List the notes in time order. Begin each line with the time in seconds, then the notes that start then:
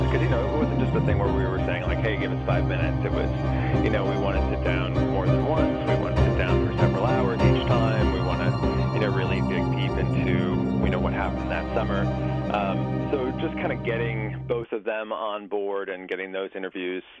Already playing: C2 C3 F4 D5 F5 A#5 D6 G#6
0.00 C3
0.30 C3, taiko low-mid
0.62 C3, taiko high
0.77 taiko high
0.94 C3, taiko mid
1.10 taiko low
1.24 C2 C3 D#4 D5 G5 C6 G6, taiko
1.56 C2 C3 D#4 D5 G5
1.72 taiko low-mid
1.86 C2 C3 D#4 D5 G5 C#6, taiko
2.17 C2 C3 D#4 D5 G5
2.49 C2 C3 D#4 D5 G5, taiko
2.80 C2 C3 D#4 D5 G5, taiko low-mid
3.11 C2 C3 D#4 D5 G5, taiko
3.42 C2 C3 D#4 D5 G5
3.57 taiko low-mid
3.72 C2 C3 D#4 D5 G5, taiko
4.04 C2 C3 D#4 D5 G5
4.20 taiko low-mid
4.34 C2 C3 D#4 D5 G5, taiko
4.64 C2 C3 D#4 D5 G5
4.94 C2 C3 D#4 D5 G5, taiko
5.25 C2 C3 D#4 D5 G5, taiko low-mid
5.56 C2 C3 D#4 D5 G5, taiko
5.86 C2 C3 D#4 D5 G5
6.02 taiko low-mid
6.16 C2 C3 F4 D5 F5 A#5 D6 F6, taiko
6.26 C3
6.39 C3
6.47 C2 C3 F4 D5 A#5
6.56 C3
6.63 C3, taiko low-mid
6.70 C3
6.77 C2 C3 F4 D5 A#5, taiko
6.99 C3
7.06 C2 C3 F4 D5 A#5
7.11 C3
7.21 C3
7.28 C3
7.35 C3 F4 D5 A#5
7.39 C2 C3, taiko
7.43 C3
7.50 C3
7.66 C2 C3 F4 D5 A#5, taiko low-mid
7.71 C3
7.81 C3
7.88 C3
7.96 C3
8.00 C2 C3 F4 D5 A#5, taiko
8.10 C3
8.18 C3
8.25 C3
8.30 C2 C3 F4 D5 A#5
8.40 C3
8.48 C3, taiko low-mid
8.55 C3
8.62 C2 C3 F4 D5 A#5, taiko
8.70 C3
8.78 C3
8.86 C3
8.92 C2 C3 F4 D5 A#5
9.00 C3
9.08 C3, taiko low-mid
9.17 C3
9.24 C2 C3 F4 D5 A#5, taiko
9.31 C3
9.38 C3
9.47 C3
9.54 C2 C3 F4 D5 A#5
9.62 C3
9.70 C3
9.78 C3
9.85 C2 C3 F4 D5 A#5, taiko
9.93 C3
10.00 C3
10.08 C3
10.15 C3 D5
10.19 C2 C3 F4 A#5, taiko low-mid
10.29 C3
10.38 C3
10.46 C3
10.51 C2 C3 F4 D5 A#5, taiko
10.61 C3
10.69 C3
10.77 C3
10.81 C2 C3 D#4 D5 G5 C6, taiko
10.92 C3
10.99 C3
11.07 C3
11.14 C3
11.21 C3
11.28 C3
11.35 C3
11.42 C3
11.50 C3
11.58 C3
11.66 C3
11.73 C3
11.80 C3
11.87 C3
11.94 C3
12.01 C3
12.09 C3
12.16 C3
12.21 C3 B5
12.32 C3
12.39 C3
12.46 C3
12.53 C3
12.61 C3
12.68 C3
12.76 C3
12.83 C3
12.90 C3
12.97 C3
13.04 C3
13.12 C3
13.19 C3
13.26 C3
13.33 C3
13.40 C3
13.47 C3
13.55 C3
13.62 C3
13.70 C3
13.77 C3
13.85 C3
13.92 C3
14.00 C3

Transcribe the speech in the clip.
Because you know it wasn't just a thing where we were saying like hey give us 5 minutes. It was you know we want to sit down more than once. We want to sit down for several hours each time. We want to you know really dig deep into you know what happened that summer. Um, so just kind of getting both of them on board and getting those interviews